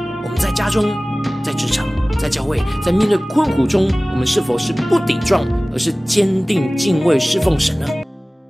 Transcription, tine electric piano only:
0.00 0.38 A#3 medium
0.35 0.88 A#2 medium
0.35 0.88 D#3 medium
0.35 0.89 G#3 medium
0.35 0.89 C#4 medium
1.08 1.39 A#2 medium
1.08 1.39 D#3 medium
1.08 1.40 G#3 medium
1.08 1.40 C#4 medium
1.51 2.85 A#2 medium
1.51 2.86 D#3 medium
1.51 2.86 G#3 medium
1.51 2.87 D#4 medium
3.44 4.33 A#2 medium
3.44 4.34 D#3 medium
3.44 4.34 G#3 medium
3.44 4.35 C#4 medium
4.61 4.92 A#2 medium
4.61 4.92 D#3 medium
4.61 4.93 G#3 medium
4.61 4.93 A#3 medium
5.03 6.37 A#2 medium
5.03 6.38 D#3 medium
5.03 6.38 G#3 medium
5.03 6.39 A#3 medium
6.54 6.80 F4 medium
6.83 7.24 F#4 medium
7.27 7.68 A#4 medium
7.40 7.93 A#2 medium
7.40 7.93 D#3 medium
7.40 7.94 G#3 medium
7.40 7.95 C#4 medium

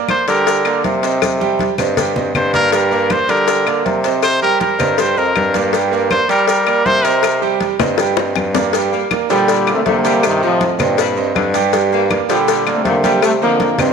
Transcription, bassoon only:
0.28 0.81 D3 loud
0.85 1.73 C3 loud
1.79 2.31 G2 medium
2.35 3.23 G2 loud
3.29 3.82 D3 medium
3.85 4.47 C3 medium
4.79 5.14 G2 medium
5.17 5.35 F2 medium
5.36 6.24 G2 loud
6.30 6.82 G3 loud
6.86 7.74 C3 medium
7.80 8.32 G2 medium
8.36 8.97 G2 loud
9.30 9.82 D3 loud
9.85 10.73 C3 loud
10.79 11.31 G2 medium
11.35 12.23 G2 loud
12.29 12.81 D3 loud
12.84 13.46 C3 loud
13.78 13.92 G2 loud

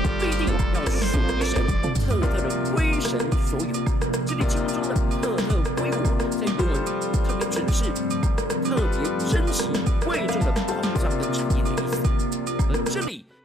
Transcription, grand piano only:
0.04 2.18 G3 medium
0.04 2.19 F4 medium
0.04 2.19 A4 medium
0.04 2.19 D5 medium
2.22 4.37 C3 medium
2.22 4.37 A#3 medium
2.22 4.37 F4 medium
2.22 4.38 D5 medium
4.40 5.74 C3 medium
4.40 5.75 A#3 medium
4.40 5.75 F4 medium
4.40 5.75 D5 medium
5.77 6.59 C3 medium
5.77 6.59 A#3 medium
5.77 6.58 F4 medium
5.77 6.60 D5 medium
6.58 8.73 G3 medium
6.58 8.73 F4 medium
6.58 8.74 A4 medium
6.58 8.74 C5 medium
8.77 10.64 G3 medium
8.77 10.64 F4 medium
8.77 10.65 A4 medium
8.77 10.65 B4 medium
10.14 10.28 E5 medium
10.29 10.40 F5 medium
10.41 10.66 A5 medium
10.68 10.95 G3 medium
10.68 10.95 F4 medium
10.68 10.96 A4 medium
10.68 10.96 C5 medium
10.68 10.94 A5 medium
10.95 13.08 C3 medium
10.95 13.08 A#3 medium
10.95 13.08 F4 medium
10.95 13.08 D5 medium

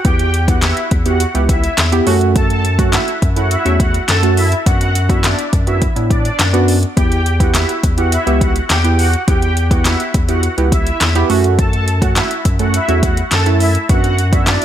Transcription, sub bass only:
0.05 0.73 E2 loud
0.91 1.26 E2 loud
1.35 1.69 C#2 medium
1.78 2.01 E2 loud
2.07 2.98 F#2 loud
3.22 3.56 F#2 loud
3.66 4.00 E2 medium
4.09 4.54 F#2 loud
4.66 5.35 F#2 loud
5.53 5.87 F#2 loud
5.96 6.30 A2 medium
6.39 6.85 F#2 loud
6.97 7.65 E2 loud
7.83 8.18 E2 loud
8.27 8.61 C#2 medium
8.70 9.16 E2 loud
9.28 9.96 E2 loud
10.14 10.49 E2 medium
10.58 10.92 C#2 medium
11.01 11.24 E2 loud
11.30 12.21 F#2 loud
12.45 12.79 F#2 medium
12.89 13.23 E2 medium
13.32 13.77 F#2 loud
13.89 14.58 F#2 loud

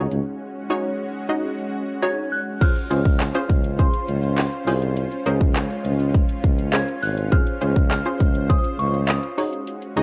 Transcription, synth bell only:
2.02 2.30 G#6 loud
2.32 2.62 F#6 loud
2.61 3.83 F6 loud
3.79 4.63 C6 medium
6.73 7.01 G#6 loud
7.03 7.16 F#6 loud
7.32 7.87 F6 loud
7.91 8.51 F6 loud
8.50 8.80 D#6 loud
8.79 9.09 C#6 medium
9.09 9.50 D#6 medium

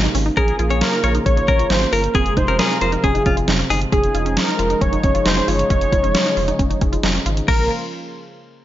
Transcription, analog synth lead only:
0.37 0.78 G#4 loud
0.81 1.23 A#4 loud
1.26 1.72 C#5 loud
1.70 1.94 C5 loud
1.92 2.16 A#4 medium
2.15 2.38 G#4 loud
2.37 2.61 C5 loud
2.59 3.05 A#4 medium
3.04 3.48 G#4 medium
3.92 4.38 G#4 loud
4.37 4.83 A#4 loud
4.81 5.27 C#5 loud
5.26 5.50 C5 loud
5.48 7.26 C#5 loud
7.48 7.69 A#4 medium

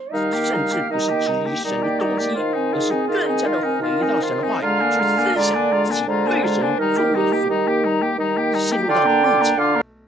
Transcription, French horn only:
0.13 0.36 G3 soft
0.34 0.56 A#3 soft
0.54 0.75 G3 soft
0.73 0.91 A#3 soft
0.92 1.13 G3 soft
1.11 1.31 A#3 soft
1.30 1.49 G3 soft
1.48 1.65 A#3 soft
1.66 1.86 G3 soft
1.85 2.03 A#3 soft
2.02 2.22 G3 soft
2.21 2.38 A#3 soft
2.39 2.59 D#4 soft
2.58 2.76 C4 soft
2.75 2.94 D#4 soft
2.93 3.10 C4 soft
3.11 3.31 D#4 soft
3.29 3.49 C4 soft
3.47 3.66 D#4 soft
3.65 3.82 C4 soft
3.83 4.03 D#4 soft
4.01 4.23 C4 soft
4.22 4.45 D#4 soft
4.43 4.62 C4 soft
4.63 4.83 G#3 soft
4.82 5.01 A#3 soft
5.00 5.20 G#3 soft
5.18 5.36 A#3 soft
5.37 5.57 G#3 soft
5.55 5.74 A#3 soft
5.72 5.92 G#3 soft
5.90 6.07 A#3 soft
6.08 6.27 G#3 soft
6.26 6.46 A#3 soft
6.44 6.63 G#3 soft
6.62 6.79 A#3 soft
6.79 6.99 G3 soft
6.98 7.16 A#3 soft
7.15 7.35 G3 soft
7.33 7.50 A#3 soft
7.50 7.69 G3 soft
7.67 7.87 A#3 soft
7.85 8.04 G3 medium
8.02 8.19 A#3 soft
8.20 8.39 G3 soft
8.38 8.55 A#3 soft
8.54 8.74 G3 soft
8.72 8.89 A#3 soft
8.89 9.08 D4 medium
9.06 9.26 A#3 soft
9.24 9.43 D4 soft
9.42 9.58 A#3 soft
9.59 9.77 D4 soft
9.76 9.82 A#3 soft

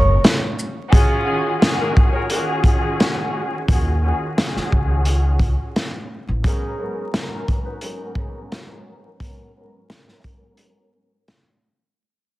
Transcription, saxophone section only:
0.93 1.57 C#4 loud
0.93 1.57 F4 loud
0.93 1.57 G#4 loud
1.80 1.93 A#3 medium
1.80 1.93 F#4 medium
1.80 1.93 A#4 loud
2.13 2.26 G#4 medium
2.13 2.26 A#4 medium
2.13 2.26 C#5 loud
2.30 2.58 A#3 medium
2.30 2.58 F#4 medium
2.30 2.58 A#4 loud
2.65 2.92 C#4 medium
2.65 2.92 F4 medium
2.65 2.92 G#4 medium
2.99 3.27 A#3 medium
2.99 3.27 C#4 loud
2.99 3.27 F#4 loud
6.45 7.10 C#4 loud
6.45 7.10 D#4 loud
6.45 7.10 G#4 loud
7.32 7.45 D#4 medium
7.32 7.45 F#4 medium
7.32 7.45 A#4 medium
7.65 7.78 D#4 medium
7.65 7.78 F#4 medium
7.65 7.78 B4 loud
7.83 8.10 D#4 medium
7.83 8.10 F#4 medium
7.83 8.10 A#4 loud
8.15 8.43 C#4 medium
8.15 8.43 D#4 medium
8.15 8.43 G#4 medium
8.52 8.79 C#4 loud
8.52 8.79 D#4 loud
8.52 8.79 F#4 loud

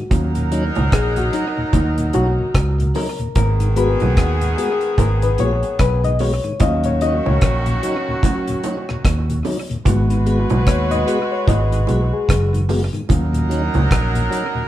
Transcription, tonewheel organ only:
0.35 0.44 D#2 medium
0.35 0.44 A#2 medium
0.52 0.64 F#3 medium
0.52 0.64 C#4 medium
0.52 0.65 D#4 medium
0.76 0.85 D#2 medium
0.76 0.85 A#2 medium
1.16 1.25 D#2 medium
1.16 1.25 A#2 medium
1.33 1.45 F#3 medium
1.33 1.46 C#4 medium
1.33 1.46 D#4 medium
1.57 1.66 D#2 medium
1.57 1.66 A#2 medium
1.97 2.06 D#2 medium
1.97 2.06 A#2 medium
2.14 2.27 F#3 medium
2.14 2.27 C#4 medium
2.14 2.27 D#4 medium
2.38 2.47 D#2 medium
2.38 2.47 A#2 medium
2.79 2.87 D#2 medium
2.79 2.87 A#2 medium
2.94 3.08 F#3 medium
2.94 3.08 C#4 medium
2.94 3.08 D#4 medium
3.19 3.28 D#2 medium
3.19 3.28 A#2 medium
3.60 3.69 G#2 medium
3.60 3.69 D#3 medium
3.76 3.89 G#3 medium
3.76 3.89 B3 medium
3.76 3.89 F#4 medium
4.01 4.09 G#2 medium
4.01 4.09 D#3 medium
4.41 4.50 G#2 medium
4.41 4.50 D#3 medium
4.57 4.70 G#3 medium
4.57 4.70 B3 medium
4.57 4.70 F#4 medium
5.22 5.31 G#2 medium
5.22 5.31 D#3 medium
5.39 5.51 G#3 medium
5.39 5.52 B3 medium
5.39 5.52 F#4 medium
6.04 6.12 G#2 medium
6.04 6.12 D#3 medium
6.20 6.33 G#3 medium
6.20 6.33 B3 medium
6.20 6.33 F#4 medium
6.44 6.53 G#2 medium
6.44 6.53 D#3 medium
6.85 6.94 D#2 medium
6.85 6.94 A#2 medium
7.02 7.14 F#3 medium
7.02 7.14 C#4 medium
7.02 7.15 D#4 medium
7.26 7.34 D#2 medium
7.26 7.35 A#2 medium
7.67 7.75 D#2 medium
7.67 7.75 A#2 medium
7.83 7.95 F#3 medium
7.83 7.96 C#4 medium
7.83 7.96 D#4 medium
8.08 8.16 D#2 medium
8.08 8.16 A#2 medium
8.49 8.57 D#2 medium
8.49 8.56 A#2 medium
8.64 8.76 F#3 medium
8.64 8.76 C#4 medium
8.64 8.77 D#4 medium
8.89 8.97 D#2 medium
8.89 8.97 A#2 medium
9.29 9.37 D#2 medium
9.29 9.37 A#2 medium
9.45 9.57 F#3 medium
9.45 9.58 C#4 medium
9.45 9.58 D#4 medium
9.70 9.78 D#2 medium
9.70 9.78 A#2 medium
10.10 10.19 G#2 medium
10.10 10.18 D#3 medium
10.26 10.39 G#3 medium
10.26 10.39 B3 medium
10.26 10.39 F#4 medium
10.50 10.59 G#2 medium
10.50 10.59 D#3 medium
10.91 10.99 G#2 medium
10.91 10.99 D#3 medium
11.07 11.19 G#3 medium
11.07 11.20 B3 medium
11.07 11.20 F#4 medium
11.72 11.80 G#2 medium
11.72 11.80 D#3 medium
11.88 12.01 G#3 medium
11.88 12.01 B3 medium
11.88 12.01 F#4 medium
12.53 12.61 G#2 medium
12.53 12.61 D#3 medium
12.69 12.82 G#3 medium
12.69 12.82 B3 medium
12.69 12.82 F#4 loud
12.93 13.02 G#2 medium
12.93 13.02 D#3 medium
13.33 13.42 D#2 medium
13.33 13.42 A#2 medium
13.49 13.62 F#3 medium
13.49 13.63 C#4 medium
13.49 13.63 D#4 medium
13.74 13.83 D#2 medium
13.74 13.83 A#2 medium
14.15 14.23 D#2 medium
14.15 14.23 A#2 medium
14.31 14.44 F#3 medium
14.31 14.44 C#4 medium
14.31 14.44 D#4 medium
14.55 14.64 D#2 medium
14.55 14.64 A#2 medium

